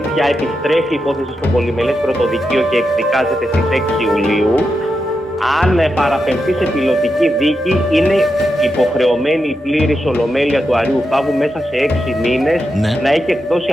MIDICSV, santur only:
0, 0, Header, 1, 2, 480
1, 0, Start_track
1, 0, Tempo, 696864
1, 993, Time_signature, 6, 3, 24, 8
1, 9437, End_track
2, 0, Start_track
2, 0, Title_t, "Santur"
2, 0, Program_c, 0, 15
2, 0, Note_on_c, 0, 72, 78
2, 0, Note_on_c, 0, 74, 81
2, 35, Note_on_c, 0, 70, 72
2, 282, Note_on_c, 0, 69, 55
2, 324, Note_off_c, 0, 70, 0
2, 542, Note_off_c, 0, 74, 0
2, 1245, Note_on_c, 0, 74, 81
2, 1472, Note_off_c, 0, 72, 0
2, 1480, Note_on_c, 0, 72, 80
2, 1722, Note_off_c, 0, 74, 0
2, 1724, Note_on_c, 0, 74, 82
2, 2076, Note_off_c, 0, 72, 0
2, 2079, Note_on_c, 0, 72, 85
2, 2298, Note_off_c, 0, 69, 0
2, 2427, Note_on_c, 0, 69, 74
2, 2922, Note_on_c, 0, 67, 65
2, 3152, Note_off_c, 0, 69, 0
2, 3155, Note_on_c, 0, 69, 61
2, 3421, Note_off_c, 0, 74, 0
2, 3899, Note_off_c, 0, 72, 0
2, 4122, Note_on_c, 0, 74, 89
2, 4597, Note_off_c, 0, 74, 0
2, 4599, Note_on_c, 0, 74, 80
2, 5085, Note_off_c, 0, 67, 0
2, 5170, Note_off_c, 0, 69, 0
2, 5310, Note_off_c, 0, 74, 0
2, 5313, Note_on_c, 0, 74, 81
2, 7009, Note_off_c, 0, 74, 0
2, 9437, End_track
0, 0, End_of_file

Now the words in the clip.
πια επιστρέφει η υπόθεση στο πολυμελές πρωτοδικείο και εκδικάζεται στις 6 Ιουλίου. Αν ε, παραπεμφθεί σε πιλωτική δίκη είναι υποχρεωμένη η πλήρης ολομέλεια του Αρίου Πάγου μέσα σε έξι μήνες Ναι. να έχει εκδώσει